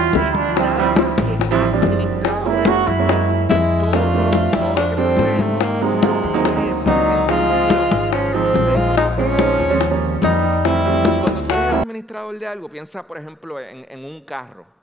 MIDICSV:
0, 0, Header, 1, 6, 480
1, 0, Start_track
1, 0, Tempo, 419874
1, 649, Time_signature, 4, 2, 24, 8
1, 13531, End_track
2, 0, Start_track
2, 0, Title_t, "Tenor saxophone"
2, 0, Program_c, 0, 66
2, 4003, Note_on_c, 0, 64, 97
2, 4508, Note_on_c, 0, 65, 96
2, 4526, Note_off_c, 0, 64, 0
2, 5199, Note_on_c, 0, 64, 82
2, 5216, Note_off_c, 0, 65, 0
2, 5436, Note_off_c, 0, 64, 0
2, 5443, Note_on_c, 0, 62, 88
2, 5687, Note_on_c, 0, 60, 84
2, 5705, Note_off_c, 0, 62, 0
2, 6181, Note_on_c, 0, 57, 78
2, 6198, Note_off_c, 0, 60, 0
2, 6421, Note_on_c, 0, 58, 81
2, 6438, Note_off_c, 0, 57, 0
2, 6652, Note_on_c, 0, 56, 82
2, 6669, Note_off_c, 0, 58, 0
2, 7611, Note_off_c, 0, 56, 0
2, 7851, Note_on_c, 0, 63, 98
2, 8346, Note_on_c, 0, 65, 112
2, 8363, Note_off_c, 0, 63, 0
2, 9288, Note_off_c, 0, 65, 0
2, 9295, Note_on_c, 0, 61, 84
2, 9533, Note_on_c, 0, 60, 90
2, 9550, Note_off_c, 0, 61, 0
2, 10020, Note_on_c, 0, 65, 92
2, 10038, Note_off_c, 0, 60, 0
2, 10252, Note_off_c, 0, 65, 0
2, 10259, Note_on_c, 0, 63, 92
2, 10366, Note_off_c, 0, 63, 0
2, 10506, Note_on_c, 0, 61, 99
2, 11414, Note_off_c, 0, 61, 0
2, 11708, Note_on_c, 0, 63, 92
2, 12184, Note_on_c, 0, 64, 103
2, 12201, Note_off_c, 0, 63, 0
2, 12899, Note_off_c, 0, 64, 0
2, 13148, Note_on_c, 0, 66, 95
2, 13405, Note_on_c, 0, 64, 83
2, 13422, Note_off_c, 0, 66, 0
2, 13531, Note_off_c, 0, 64, 0
2, 13531, End_track
3, 0, Start_track
3, 0, Title_t, "Grand piano"
3, 0, Program_c, 1, 0
3, 0, Note_on_c, 1, 55, 66
3, 0, Note_on_c, 1, 61, 66
3, 0, Note_on_c, 1, 64, 82
3, 0, Note_on_c, 1, 65, 73
3, 360, Note_off_c, 1, 61, 0
3, 361, Note_off_c, 1, 55, 0
3, 362, Note_off_c, 1, 65, 0
3, 364, Note_off_c, 1, 64, 0
3, 646, Note_on_c, 1, 53, 73
3, 649, Note_on_c, 1, 60, 64
3, 650, Note_on_c, 1, 55, 71
3, 654, Note_on_c, 1, 64, 79
3, 816, Note_off_c, 1, 53, 0
3, 817, Note_off_c, 1, 60, 0
3, 818, Note_off_c, 1, 55, 0
3, 819, Note_off_c, 1, 64, 0
3, 890, Note_on_c, 1, 53, 81
3, 894, Note_on_c, 1, 55, 74
3, 898, Note_on_c, 1, 60, 82
3, 901, Note_on_c, 1, 64, 93
3, 1477, Note_off_c, 1, 53, 0
3, 1479, Note_off_c, 1, 55, 0
3, 1481, Note_off_c, 1, 60, 0
3, 1482, Note_off_c, 1, 64, 0
3, 1723, Note_on_c, 1, 53, 109
3, 1729, Note_on_c, 1, 55, 93
3, 1729, Note_on_c, 1, 60, 95
3, 1736, Note_on_c, 1, 64, 123
3, 1893, Note_off_c, 1, 53, 0
3, 1896, Note_off_c, 1, 55, 0
3, 1896, Note_off_c, 1, 60, 0
3, 1900, Note_off_c, 1, 64, 0
3, 1973, Note_on_c, 1, 55, 80
3, 1977, Note_on_c, 1, 53, 90
3, 1977, Note_on_c, 1, 60, 82
3, 1982, Note_on_c, 1, 62, 94
3, 2558, Note_off_c, 1, 55, 0
3, 2559, Note_off_c, 1, 60, 0
3, 2560, Note_off_c, 1, 53, 0
3, 2562, Note_off_c, 1, 62, 0
3, 2803, Note_on_c, 1, 56, 74
3, 2807, Note_on_c, 1, 61, 68
3, 2812, Note_on_c, 1, 58, 68
3, 2814, Note_on_c, 1, 64, 81
3, 2973, Note_off_c, 1, 56, 0
3, 2974, Note_off_c, 1, 61, 0
3, 2977, Note_off_c, 1, 58, 0
3, 2978, Note_off_c, 1, 64, 0
3, 3044, Note_on_c, 1, 56, 75
3, 3049, Note_on_c, 1, 58, 69
3, 3052, Note_on_c, 1, 61, 67
3, 3058, Note_on_c, 1, 64, 81
3, 3297, Note_off_c, 1, 56, 0
3, 3299, Note_off_c, 1, 58, 0
3, 3301, Note_off_c, 1, 61, 0
3, 3304, Note_off_c, 1, 64, 0
3, 3417, Note_on_c, 1, 56, 77
3, 3422, Note_on_c, 1, 58, 68
3, 3425, Note_on_c, 1, 61, 70
3, 3426, Note_on_c, 1, 64, 77
3, 3495, Note_off_c, 1, 56, 0
3, 3498, Note_off_c, 1, 58, 0
3, 3499, Note_off_c, 1, 61, 0
3, 3500, Note_off_c, 1, 64, 0
3, 3522, Note_on_c, 1, 58, 69
3, 3523, Note_on_c, 1, 56, 73
3, 3528, Note_on_c, 1, 75, 80
3, 3529, Note_on_c, 1, 61, 74
3, 4196, Note_off_c, 1, 56, 0
3, 4196, Note_off_c, 1, 58, 0
3, 4199, Note_off_c, 1, 61, 0
3, 4199, Note_off_c, 1, 75, 0
3, 4493, Note_on_c, 1, 55, 73
3, 4496, Note_on_c, 1, 57, 68
3, 4499, Note_on_c, 1, 60, 68
3, 4504, Note_on_c, 1, 62, 87
3, 4657, Note_off_c, 1, 55, 0
3, 4659, Note_off_c, 1, 57, 0
3, 4660, Note_off_c, 1, 60, 0
3, 4663, Note_off_c, 1, 62, 0
3, 4727, Note_on_c, 1, 55, 73
3, 4729, Note_on_c, 1, 60, 66
3, 4733, Note_on_c, 1, 57, 74
3, 4737, Note_on_c, 1, 62, 83
3, 5399, Note_off_c, 1, 55, 0
3, 5399, Note_off_c, 1, 60, 0
3, 5402, Note_off_c, 1, 57, 0
3, 5404, Note_off_c, 1, 62, 0
3, 5681, Note_on_c, 1, 60, 75
3, 5681, Note_on_c, 1, 69, 76
3, 5682, Note_on_c, 1, 55, 77
3, 5691, Note_on_c, 1, 62, 90
3, 6357, Note_off_c, 1, 55, 0
3, 6357, Note_off_c, 1, 60, 0
3, 6357, Note_off_c, 1, 69, 0
3, 6361, Note_off_c, 1, 62, 0
3, 6647, Note_on_c, 1, 54, 80
3, 6650, Note_on_c, 1, 60, 68
3, 6652, Note_on_c, 1, 58, 65
3, 6656, Note_on_c, 1, 63, 82
3, 6815, Note_off_c, 1, 54, 0
3, 6817, Note_off_c, 1, 60, 0
3, 6818, Note_off_c, 1, 58, 0
3, 6820, Note_off_c, 1, 63, 0
3, 6889, Note_on_c, 1, 54, 84
3, 6891, Note_on_c, 1, 58, 71
3, 6895, Note_on_c, 1, 60, 67
3, 6897, Note_on_c, 1, 65, 83
3, 7141, Note_off_c, 1, 54, 0
3, 7142, Note_off_c, 1, 58, 0
3, 7144, Note_off_c, 1, 60, 0
3, 7145, Note_off_c, 1, 65, 0
3, 7247, Note_on_c, 1, 54, 96
3, 7247, Note_on_c, 1, 60, 83
3, 7251, Note_on_c, 1, 63, 107
3, 7252, Note_on_c, 1, 58, 87
3, 7416, Note_off_c, 1, 54, 0
3, 7416, Note_off_c, 1, 60, 0
3, 7418, Note_off_c, 1, 58, 0
3, 7418, Note_off_c, 1, 63, 0
3, 7497, Note_on_c, 1, 54, 85
3, 7497, Note_on_c, 1, 60, 73
3, 7500, Note_on_c, 1, 58, 71
3, 7507, Note_on_c, 1, 63, 90
3, 7745, Note_off_c, 1, 54, 0
3, 7745, Note_off_c, 1, 60, 0
3, 7747, Note_off_c, 1, 58, 0
3, 7750, Note_off_c, 1, 63, 0
3, 7857, Note_on_c, 1, 54, 77
3, 7858, Note_on_c, 1, 58, 78
3, 7867, Note_on_c, 1, 62, 89
3, 7869, Note_on_c, 1, 60, 75
3, 8190, Note_off_c, 1, 54, 0
3, 8190, Note_off_c, 1, 58, 0
3, 8195, Note_off_c, 1, 60, 0
3, 8195, Note_off_c, 1, 62, 0
3, 8328, Note_on_c, 1, 53, 82
3, 8331, Note_on_c, 1, 56, 68
3, 8335, Note_on_c, 1, 60, 68
3, 8338, Note_on_c, 1, 63, 87
3, 8497, Note_off_c, 1, 53, 0
3, 8498, Note_off_c, 1, 56, 0
3, 8500, Note_off_c, 1, 60, 0
3, 8502, Note_off_c, 1, 63, 0
3, 8564, Note_on_c, 1, 56, 75
3, 8567, Note_on_c, 1, 53, 82
3, 8572, Note_on_c, 1, 65, 87
3, 8573, Note_on_c, 1, 60, 69
3, 9240, Note_off_c, 1, 56, 0
3, 9241, Note_off_c, 1, 53, 0
3, 9243, Note_off_c, 1, 65, 0
3, 9244, Note_off_c, 1, 60, 0
3, 9532, Note_on_c, 1, 56, 72
3, 9534, Note_on_c, 1, 53, 78
3, 9538, Note_on_c, 1, 63, 86
3, 9539, Note_on_c, 1, 60, 69
3, 10204, Note_off_c, 1, 56, 0
3, 10205, Note_off_c, 1, 53, 0
3, 10207, Note_off_c, 1, 63, 0
3, 10208, Note_off_c, 1, 60, 0
3, 10488, Note_on_c, 1, 53, 72
3, 10491, Note_on_c, 1, 56, 72
3, 10496, Note_on_c, 1, 60, 67
3, 10496, Note_on_c, 1, 61, 87
3, 10658, Note_off_c, 1, 53, 0
3, 10660, Note_off_c, 1, 56, 0
3, 10662, Note_off_c, 1, 60, 0
3, 10662, Note_off_c, 1, 61, 0
3, 10738, Note_on_c, 1, 53, 73
3, 10738, Note_on_c, 1, 63, 82
3, 10739, Note_on_c, 1, 56, 76
3, 10744, Note_on_c, 1, 60, 72
3, 10987, Note_off_c, 1, 63, 0
3, 10988, Note_off_c, 1, 53, 0
3, 10988, Note_off_c, 1, 56, 0
3, 10990, Note_off_c, 1, 60, 0
3, 11090, Note_on_c, 1, 53, 94
3, 11092, Note_on_c, 1, 56, 86
3, 11092, Note_on_c, 1, 60, 81
3, 11094, Note_on_c, 1, 61, 98
3, 11211, Note_off_c, 1, 53, 0
3, 11212, Note_off_c, 1, 56, 0
3, 11212, Note_off_c, 1, 60, 0
3, 11214, Note_off_c, 1, 61, 0
3, 11324, Note_on_c, 1, 53, 79
3, 11331, Note_on_c, 1, 55, 71
3, 11331, Note_on_c, 1, 58, 69
3, 11336, Note_on_c, 1, 61, 89
3, 11581, Note_off_c, 1, 53, 0
3, 11584, Note_off_c, 1, 55, 0
3, 11584, Note_off_c, 1, 58, 0
3, 11587, Note_off_c, 1, 61, 0
3, 11697, Note_on_c, 1, 58, 71
3, 11698, Note_on_c, 1, 53, 78
3, 11698, Note_on_c, 1, 55, 68
3, 11702, Note_on_c, 1, 63, 87
3, 12031, Note_off_c, 1, 55, 0
3, 12031, Note_off_c, 1, 58, 0
3, 12032, Note_off_c, 1, 53, 0
3, 12034, Note_off_c, 1, 63, 0
3, 12170, Note_on_c, 1, 55, 69
3, 12171, Note_on_c, 1, 52, 76
3, 12173, Note_on_c, 1, 60, 86
3, 12177, Note_on_c, 1, 57, 67
3, 12340, Note_off_c, 1, 52, 0
3, 12340, Note_off_c, 1, 55, 0
3, 12341, Note_off_c, 1, 60, 0
3, 12343, Note_off_c, 1, 57, 0
3, 12403, Note_on_c, 1, 52, 76
3, 12405, Note_on_c, 1, 55, 65
3, 12410, Note_on_c, 1, 60, 88
3, 12411, Note_on_c, 1, 57, 70
3, 13081, Note_off_c, 1, 52, 0
3, 13082, Note_off_c, 1, 55, 0
3, 13084, Note_off_c, 1, 57, 0
3, 13084, Note_off_c, 1, 60, 0
3, 13377, Note_on_c, 1, 54, 75
3, 13380, Note_on_c, 1, 52, 73
3, 13385, Note_on_c, 1, 60, 86
3, 13389, Note_on_c, 1, 57, 73
3, 13531, Note_off_c, 1, 52, 0
3, 13531, Note_off_c, 1, 54, 0
3, 13531, Note_off_c, 1, 57, 0
3, 13531, Note_off_c, 1, 60, 0
3, 13531, End_track
4, 0, Start_track
4, 0, Title_t, "Trombone"
4, 0, Program_c, 2, 57
4, 0, Note_on_c, 2, 65, 98
4, 178, Note_on_c, 2, 64, 92
4, 195, Note_off_c, 2, 65, 0
4, 413, Note_on_c, 2, 62, 96
4, 430, Note_off_c, 2, 64, 0
4, 664, Note_on_c, 2, 60, 84
4, 681, Note_off_c, 2, 62, 0
4, 896, Note_off_c, 2, 60, 0
4, 902, Note_on_c, 2, 55, 93
4, 1042, Note_off_c, 2, 55, 0
4, 2579, Note_on_c, 2, 68, 87
4, 2820, Note_on_c, 2, 64, 100
4, 2837, Note_off_c, 2, 68, 0
4, 3060, Note_on_c, 2, 66, 111
4, 3077, Note_off_c, 2, 64, 0
4, 3285, Note_on_c, 2, 64, 96
4, 3303, Note_off_c, 2, 66, 0
4, 4005, Note_off_c, 2, 64, 0
4, 4014, Note_on_c, 2, 56, 81
4, 4500, Note_on_c, 2, 57, 78
4, 4518, Note_off_c, 2, 56, 0
4, 5205, Note_on_c, 2, 55, 67
4, 5222, Note_off_c, 2, 57, 0
4, 5434, Note_off_c, 2, 55, 0
4, 5441, Note_on_c, 2, 53, 70
4, 5687, Note_off_c, 2, 53, 0
4, 5687, Note_on_c, 2, 53, 75
4, 6157, Note_on_c, 2, 48, 67
4, 6174, Note_off_c, 2, 53, 0
4, 6419, Note_on_c, 2, 51, 66
4, 6436, Note_off_c, 2, 48, 0
4, 6657, Note_on_c, 2, 48, 80
4, 6675, Note_off_c, 2, 51, 0
4, 7614, Note_off_c, 2, 48, 0
4, 7849, Note_on_c, 2, 54, 83
4, 8323, Note_on_c, 2, 56, 86
4, 8340, Note_off_c, 2, 54, 0
4, 9287, Note_off_c, 2, 56, 0
4, 9293, Note_on_c, 2, 53, 79
4, 9528, Note_off_c, 2, 53, 0
4, 9528, Note_on_c, 2, 53, 76
4, 10006, Note_on_c, 2, 56, 78
4, 10023, Note_off_c, 2, 53, 0
4, 10249, Note_off_c, 2, 56, 0
4, 10266, Note_on_c, 2, 56, 71
4, 10371, Note_off_c, 2, 56, 0
4, 10487, Note_on_c, 2, 53, 82
4, 11404, Note_off_c, 2, 53, 0
4, 11694, Note_on_c, 2, 55, 81
4, 12184, Note_off_c, 2, 55, 0
4, 12184, Note_on_c, 2, 55, 82
4, 12899, Note_off_c, 2, 55, 0
4, 13150, Note_on_c, 2, 57, 81
4, 13377, Note_on_c, 2, 55, 76
4, 13394, Note_off_c, 2, 57, 0
4, 13531, Note_off_c, 2, 55, 0
4, 13531, End_track
5, 0, Start_track
5, 0, Title_t, "Upright bass"
5, 0, Program_c, 3, 32
5, 0, Note_on_c, 3, 40, 102
5, 123, Note_off_c, 3, 40, 0
5, 165, Note_on_c, 3, 38, 95
5, 1296, Note_off_c, 3, 38, 0
5, 1362, Note_on_c, 3, 33, 94
5, 2039, Note_off_c, 3, 33, 0
5, 2080, Note_on_c, 3, 30, 91
5, 3213, Note_off_c, 3, 30, 0
5, 3281, Note_on_c, 3, 42, 92
5, 3957, Note_off_c, 3, 42, 0
5, 4006, Note_on_c, 3, 41, 101
5, 5136, Note_off_c, 3, 41, 0
5, 5200, Note_on_c, 3, 41, 79
5, 5878, Note_off_c, 3, 41, 0
5, 5920, Note_on_c, 3, 44, 86
5, 7055, Note_off_c, 3, 44, 0
5, 7128, Note_on_c, 3, 39, 83
5, 7575, Note_off_c, 3, 39, 0
5, 7601, Note_on_c, 3, 38, 69
5, 7828, Note_off_c, 3, 38, 0
5, 7851, Note_on_c, 3, 37, 86
5, 8982, Note_off_c, 3, 37, 0
5, 9046, Note_on_c, 3, 32, 88
5, 9723, Note_off_c, 3, 32, 0
5, 9768, Note_on_c, 3, 34, 81
5, 10901, Note_off_c, 3, 34, 0
5, 10966, Note_on_c, 3, 39, 84
5, 11644, Note_off_c, 3, 39, 0
5, 11686, Note_on_c, 3, 41, 85
5, 12821, Note_off_c, 3, 41, 0
5, 12893, Note_on_c, 3, 38, 88
5, 13531, Note_off_c, 3, 38, 0
5, 13531, End_track
6, 0, Start_track
6, 0, Title_t, "Drums"
6, 151, Note_on_c, 9, 63, 86
6, 173, Note_on_c, 9, 60, 39
6, 173, Note_on_c, 9, 61, 92
6, 265, Note_off_c, 9, 63, 0
6, 287, Note_off_c, 9, 60, 0
6, 287, Note_off_c, 9, 61, 0
6, 396, Note_on_c, 9, 63, 74
6, 510, Note_off_c, 9, 63, 0
6, 629, Note_on_c, 9, 63, 35
6, 650, Note_on_c, 9, 60, 70
6, 744, Note_off_c, 9, 63, 0
6, 764, Note_off_c, 9, 60, 0
6, 874, Note_on_c, 9, 63, 34
6, 889, Note_on_c, 9, 60, 35
6, 989, Note_off_c, 9, 63, 0
6, 1004, Note_off_c, 9, 60, 0
6, 1102, Note_on_c, 9, 63, 103
6, 1128, Note_on_c, 9, 60, 61
6, 1217, Note_off_c, 9, 63, 0
6, 1242, Note_off_c, 9, 60, 0
6, 1347, Note_on_c, 9, 63, 99
6, 1347, Note_on_c, 9, 64, 85
6, 1375, Note_on_c, 9, 60, 35
6, 1462, Note_off_c, 9, 63, 0
6, 1462, Note_off_c, 9, 64, 0
6, 1490, Note_off_c, 9, 60, 0
6, 1595, Note_on_c, 9, 63, 34
6, 1595, Note_on_c, 9, 64, 67
6, 1615, Note_on_c, 9, 60, 63
6, 1710, Note_off_c, 9, 63, 0
6, 1710, Note_off_c, 9, 64, 0
6, 1729, Note_off_c, 9, 60, 0
6, 1841, Note_on_c, 9, 63, 33
6, 1853, Note_on_c, 9, 60, 38
6, 1955, Note_off_c, 9, 63, 0
6, 1967, Note_off_c, 9, 60, 0
6, 2082, Note_on_c, 9, 63, 90
6, 2090, Note_on_c, 9, 60, 37
6, 2090, Note_on_c, 9, 61, 91
6, 2196, Note_off_c, 9, 63, 0
6, 2205, Note_off_c, 9, 60, 0
6, 2205, Note_off_c, 9, 61, 0
6, 2326, Note_on_c, 9, 63, 35
6, 2441, Note_off_c, 9, 63, 0
6, 2563, Note_on_c, 9, 63, 37
6, 2570, Note_on_c, 9, 60, 70
6, 2677, Note_off_c, 9, 63, 0
6, 2684, Note_off_c, 9, 60, 0
6, 2806, Note_on_c, 9, 63, 36
6, 2813, Note_on_c, 9, 60, 35
6, 2920, Note_off_c, 9, 63, 0
6, 2927, Note_off_c, 9, 60, 0
6, 3031, Note_on_c, 9, 63, 105
6, 3057, Note_on_c, 9, 60, 59
6, 3145, Note_off_c, 9, 63, 0
6, 3171, Note_off_c, 9, 60, 0
6, 3283, Note_on_c, 9, 63, 36
6, 3296, Note_on_c, 9, 60, 37
6, 3397, Note_off_c, 9, 63, 0
6, 3410, Note_off_c, 9, 60, 0
6, 3521, Note_on_c, 9, 63, 32
6, 3536, Note_on_c, 9, 60, 68
6, 3636, Note_off_c, 9, 63, 0
6, 3650, Note_off_c, 9, 60, 0
6, 3755, Note_on_c, 9, 63, 32
6, 3776, Note_on_c, 9, 60, 37
6, 3870, Note_off_c, 9, 63, 0
6, 3890, Note_off_c, 9, 60, 0
6, 3995, Note_on_c, 9, 63, 84
6, 4015, Note_on_c, 9, 60, 37
6, 4015, Note_on_c, 9, 61, 96
6, 4109, Note_off_c, 9, 63, 0
6, 4129, Note_off_c, 9, 60, 0
6, 4129, Note_off_c, 9, 61, 0
6, 4473, Note_on_c, 9, 63, 31
6, 4495, Note_on_c, 9, 60, 65
6, 4588, Note_off_c, 9, 63, 0
6, 4610, Note_off_c, 9, 60, 0
6, 4721, Note_on_c, 9, 63, 33
6, 4735, Note_on_c, 9, 60, 30
6, 4835, Note_off_c, 9, 63, 0
6, 4850, Note_off_c, 9, 60, 0
6, 4946, Note_on_c, 9, 63, 89
6, 4971, Note_on_c, 9, 60, 55
6, 5060, Note_off_c, 9, 63, 0
6, 5085, Note_off_c, 9, 60, 0
6, 5179, Note_on_c, 9, 63, 95
6, 5209, Note_on_c, 9, 60, 35
6, 5294, Note_off_c, 9, 63, 0
6, 5323, Note_off_c, 9, 60, 0
6, 5430, Note_on_c, 9, 63, 31
6, 5454, Note_on_c, 9, 60, 60
6, 5544, Note_off_c, 9, 63, 0
6, 5568, Note_off_c, 9, 60, 0
6, 5672, Note_on_c, 9, 63, 32
6, 5787, Note_off_c, 9, 63, 0
6, 5905, Note_on_c, 9, 63, 80
6, 5934, Note_on_c, 9, 60, 34
6, 5934, Note_on_c, 9, 61, 77
6, 6019, Note_off_c, 9, 63, 0
6, 6048, Note_off_c, 9, 60, 0
6, 6048, Note_off_c, 9, 61, 0
6, 6160, Note_on_c, 9, 63, 74
6, 6175, Note_on_c, 9, 60, 32
6, 6274, Note_off_c, 9, 63, 0
6, 6290, Note_off_c, 9, 60, 0
6, 6391, Note_on_c, 9, 63, 33
6, 6409, Note_on_c, 9, 60, 67
6, 6505, Note_off_c, 9, 63, 0
6, 6523, Note_off_c, 9, 60, 0
6, 6647, Note_on_c, 9, 63, 33
6, 6651, Note_on_c, 9, 60, 31
6, 6762, Note_off_c, 9, 63, 0
6, 6765, Note_off_c, 9, 60, 0
6, 6890, Note_on_c, 9, 63, 87
6, 6892, Note_on_c, 9, 60, 55
6, 7004, Note_off_c, 9, 63, 0
6, 7006, Note_off_c, 9, 60, 0
6, 7135, Note_on_c, 9, 60, 33
6, 7249, Note_off_c, 9, 60, 0
6, 7365, Note_on_c, 9, 63, 30
6, 7376, Note_on_c, 9, 60, 64
6, 7480, Note_off_c, 9, 63, 0
6, 7490, Note_off_c, 9, 60, 0
6, 7605, Note_on_c, 9, 63, 31
6, 7719, Note_off_c, 9, 63, 0
6, 7841, Note_on_c, 9, 63, 79
6, 7859, Note_on_c, 9, 60, 35
6, 7859, Note_on_c, 9, 61, 86
6, 7955, Note_off_c, 9, 63, 0
6, 7974, Note_off_c, 9, 60, 0
6, 7974, Note_off_c, 9, 61, 0
6, 8082, Note_on_c, 9, 63, 33
6, 8095, Note_on_c, 9, 60, 33
6, 8196, Note_off_c, 9, 63, 0
6, 8209, Note_off_c, 9, 60, 0
6, 8324, Note_on_c, 9, 63, 32
6, 8331, Note_on_c, 9, 60, 64
6, 8438, Note_off_c, 9, 63, 0
6, 8446, Note_off_c, 9, 60, 0
6, 8567, Note_on_c, 9, 63, 33
6, 8574, Note_on_c, 9, 60, 33
6, 8681, Note_off_c, 9, 63, 0
6, 8688, Note_off_c, 9, 60, 0
6, 8804, Note_on_c, 9, 63, 94
6, 8813, Note_on_c, 9, 60, 58
6, 8918, Note_off_c, 9, 63, 0
6, 8927, Note_off_c, 9, 60, 0
6, 9048, Note_on_c, 9, 63, 95
6, 9049, Note_on_c, 9, 60, 35
6, 9162, Note_off_c, 9, 63, 0
6, 9164, Note_off_c, 9, 60, 0
6, 9290, Note_on_c, 9, 60, 60
6, 9294, Note_on_c, 9, 63, 30
6, 9404, Note_off_c, 9, 60, 0
6, 9409, Note_off_c, 9, 63, 0
6, 9532, Note_on_c, 9, 63, 31
6, 9646, Note_off_c, 9, 63, 0
6, 9766, Note_on_c, 9, 63, 81
6, 9779, Note_on_c, 9, 60, 33
6, 9779, Note_on_c, 9, 61, 81
6, 9880, Note_off_c, 9, 63, 0
6, 9893, Note_off_c, 9, 60, 0
6, 9893, Note_off_c, 9, 61, 0
6, 10018, Note_on_c, 9, 60, 30
6, 10022, Note_on_c, 9, 63, 75
6, 10132, Note_off_c, 9, 60, 0
6, 10136, Note_off_c, 9, 63, 0
6, 10250, Note_on_c, 9, 63, 33
6, 10260, Note_on_c, 9, 60, 67
6, 10364, Note_off_c, 9, 63, 0
6, 10374, Note_off_c, 9, 60, 0
6, 10482, Note_on_c, 9, 63, 34
6, 10497, Note_on_c, 9, 60, 35
6, 10596, Note_off_c, 9, 63, 0
6, 10612, Note_off_c, 9, 60, 0
6, 10731, Note_on_c, 9, 63, 93
6, 10737, Note_on_c, 9, 60, 54
6, 10845, Note_off_c, 9, 63, 0
6, 10851, Note_off_c, 9, 60, 0
6, 10975, Note_on_c, 9, 60, 34
6, 11089, Note_off_c, 9, 60, 0
6, 11206, Note_on_c, 9, 63, 28
6, 11211, Note_on_c, 9, 60, 59
6, 11320, Note_off_c, 9, 63, 0
6, 11326, Note_off_c, 9, 60, 0
6, 11454, Note_on_c, 9, 63, 34
6, 11568, Note_off_c, 9, 63, 0
6, 11682, Note_on_c, 9, 63, 83
6, 11697, Note_on_c, 9, 60, 32
6, 11697, Note_on_c, 9, 61, 86
6, 11796, Note_off_c, 9, 63, 0
6, 11811, Note_off_c, 9, 60, 0
6, 11811, Note_off_c, 9, 61, 0
6, 11926, Note_on_c, 9, 63, 32
6, 11939, Note_on_c, 9, 60, 32
6, 12040, Note_off_c, 9, 63, 0
6, 12053, Note_off_c, 9, 60, 0
6, 12169, Note_on_c, 9, 63, 32
6, 12176, Note_on_c, 9, 60, 63
6, 12283, Note_off_c, 9, 63, 0
6, 12291, Note_off_c, 9, 60, 0
6, 12409, Note_on_c, 9, 63, 32
6, 12419, Note_on_c, 9, 60, 34
6, 12523, Note_off_c, 9, 63, 0
6, 12534, Note_off_c, 9, 60, 0
6, 12631, Note_on_c, 9, 63, 101
6, 12665, Note_on_c, 9, 60, 56
6, 12745, Note_off_c, 9, 63, 0
6, 12779, Note_off_c, 9, 60, 0
6, 12883, Note_on_c, 9, 63, 95
6, 12902, Note_on_c, 9, 60, 37
6, 12997, Note_off_c, 9, 63, 0
6, 13017, Note_off_c, 9, 60, 0
6, 13127, Note_on_c, 9, 63, 31
6, 13144, Note_on_c, 9, 60, 68
6, 13242, Note_off_c, 9, 63, 0
6, 13258, Note_off_c, 9, 60, 0
6, 13366, Note_on_c, 9, 63, 31
6, 13480, Note_off_c, 9, 63, 0
6, 13531, End_track
0, 0, End_of_file